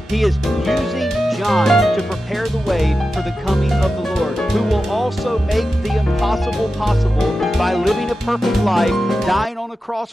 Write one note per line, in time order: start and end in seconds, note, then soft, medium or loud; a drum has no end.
0.09 0.42 C#2 medium
0.09 ride medium
0.30 kick medium
0.43 0.57 D#2 loud
0.43 0.62 E3 medium
0.43 0.63 A3 medium
0.43 0.63 D4 medium
0.43 0.63 G4 medium
0.43 0.63 C5 medium
0.43 hi-hat pedal medium
0.43 ride medium
0.56 0.66 C#2 medium
0.65 0.77 A#1 medium
0.65 0.95 F3 medium
0.65 0.95 A#3 medium
0.65 0.95 D#4 medium
0.65 0.95 G#4 medium
0.65 0.96 C#5 medium
0.65 0.82 D#5 loud
0.65 ride medium
0.77 1.10 F2 medium
0.77 ride medium
0.81 1.00 C#5 medium
1.01 1.16 D5 loud
1.11 1.44 A#2 medium
1.11 ride medium
1.15 1.33 D#5 loud
1.32 1.50 G#4 medium
1.32 snare soft
1.44 1.78 G#2 loud
1.44 1.68 C5 loud
1.44 hi-hat pedal medium
1.44 ride medium
1.66 2.10 F3 medium
1.66 2.10 A#3 medium
1.66 2.10 D#4 medium
1.66 2.10 G#4 medium
1.66 2.10 C#5 medium
1.66 snare medium
1.66 ride medium
1.70 1.80 F5 loud
1.78 2.12 F2 medium
1.78 hi-hat pedal medium
1.82 1.94 D#5 medium
1.99 ride medium
2.11 2.45 A#1 medium
2.11 ride medium
2.33 snare soft
2.45 2.58 C#2 medium
2.45 hi-hat pedal medium
2.45 ride medium
2.58 2.68 A#1 medium
2.66 2.78 G#1 medium
2.66 3.11 F3 medium
2.66 3.12 A#3 medium
2.66 3.12 D#4 medium
2.66 3.12 G#4 medium
2.66 snare soft
2.66 ride soft
2.79 3.11 C2 medium
2.79 ride medium
2.83 3.02 G#5 medium
3.00 3.13 G5 medium
3.12 3.26 A#1 medium
3.12 3.36 F5 medium
3.12 ride medium
3.24 3.34 G#1 medium
3.35 3.46 F1 medium
3.35 3.48 G#4 medium
3.47 3.80 C#2 loud
3.47 3.99 G3 medium
3.47 3.99 C4 medium
3.47 3.99 F4 medium
3.47 3.99 A#4 medium
3.47 3.70 C5 medium
3.47 hi-hat pedal medium
3.47 ride medium
3.69 3.82 F5 medium
3.69 snare soft
3.69 ride medium
3.81 4.14 F2 medium
3.81 4.04 D#5 medium
3.81 ride medium
4.03 4.16 C#5 medium
4.03 snare soft
4.15 4.35 A#2 medium
4.15 4.35 F#3 medium
4.15 4.35 B3 medium
4.15 4.35 E4 medium
4.15 4.35 A4 medium
4.15 ride medium
4.20 4.39 C5 medium
4.36 5.10 F3 medium
4.36 5.09 A#3 medium
4.36 5.10 D#4 medium
4.36 4.75 G#4 medium
4.36 4.50 C#5 medium
4.36 muted upright bass stroke soft
4.36 ride medium
4.48 4.81 G#2 loud
4.48 hi-hat pedal medium
4.48 ride medium
4.53 4.63 C5 medium
4.63 4.73 A#4 medium
4.71 kick medium
4.71 ride soft
4.77 4.86 G#4 medium
4.82 5.16 G2 medium
4.82 ride medium
4.90 5.16 G4 medium
5.17 5.50 F2 medium
5.17 5.68 D#3 medium
5.17 5.68 G#3 medium
5.17 5.68 C#4 medium
5.17 5.68 G4 medium
5.17 ride medium
5.38 kick medium
5.51 5.84 D#2 medium
5.51 hi-hat pedal medium
5.51 ride medium
5.56 5.85 C5 medium
5.72 kick medium
5.72 ride soft
5.84 6.16 C#2 medium
5.84 ride medium
5.90 6.19 G5 medium
6.06 6.50 F3 medium
6.06 6.50 A#3 medium
6.06 6.50 D#4 medium
6.06 6.50 F4 medium
6.17 6.38 A#1 medium
6.17 6.40 F5 medium
6.17 ride medium
6.40 6.53 G#5 medium
6.40 muted upright bass stroke soft
6.40 kick medium
6.52 6.85 G1 medium
6.52 6.86 G#3 medium
6.52 6.86 C#4 medium
6.52 6.86 G4 medium
6.52 6.86 C5 medium
6.52 hi-hat pedal medium
6.52 ride medium
6.73 ride soft
6.85 7.19 G#1 medium
6.85 7.05 F3 medium
6.85 7.05 A#3 medium
6.85 7.06 D#4 medium
6.85 7.06 A#4 medium
6.85 ride medium
7.10 7.41 C5 medium
7.19 7.40 A#1 medium
7.19 7.39 E3 medium
7.19 7.38 A3 medium
7.19 7.39 D4 medium
7.19 7.39 G4 medium
7.19 ride medium
7.40 7.70 F3 medium
7.40 7.70 A#3 medium
7.40 7.70 D#4 medium
7.40 7.70 G#4 medium
7.40 7.73 G5 loud
7.40 muted upright bass stroke soft
7.53 7.86 D#2 loud
7.53 hi-hat pedal medium
7.53 ride medium
7.75 7.87 F5 medium
7.86 8.07 F2 medium
7.86 8.06 D#3 medium
7.86 8.06 G#3 medium
7.86 8.06 C#4 medium
7.86 8.06 G4 medium
7.86 hi-hat pedal medium
7.86 ride medium
7.90 8.10 G#5 medium
8.07 muted upright bass stroke soft
8.07 ride medium
8.20 8.54 A#2 medium
8.20 ride medium
8.42 8.54 G3 medium
8.42 8.54 C4 medium
8.42 8.54 F4 medium
8.42 8.54 A#4 medium
8.42 snare medium
8.42 ride medium
8.54 8.87 G#2 loud
8.54 hi-hat pedal medium
8.54 ride medium
8.59 8.88 F5 medium
8.75 9.08 G3 medium
8.75 9.08 C4 medium
8.75 9.08 F4 medium
8.75 9.08 A#4 loud
8.75 snare medium
8.87 9.21 A#2 medium
8.87 ride medium
8.92 9.22 C6 medium
9.09 9.45 G#3 medium
9.09 9.45 C#4 medium
9.09 9.45 G4 medium
9.09 9.45 C5 medium
9.09 snare soft
9.22 9.35 F2 medium
9.22 9.44 A#5 medium
9.22 ride medium
9.34 9.44 C#2 medium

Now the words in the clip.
He is using John to prepare the way for the coming of the Lord, who will also make the impossible possible by living a perfect life, dying on the cross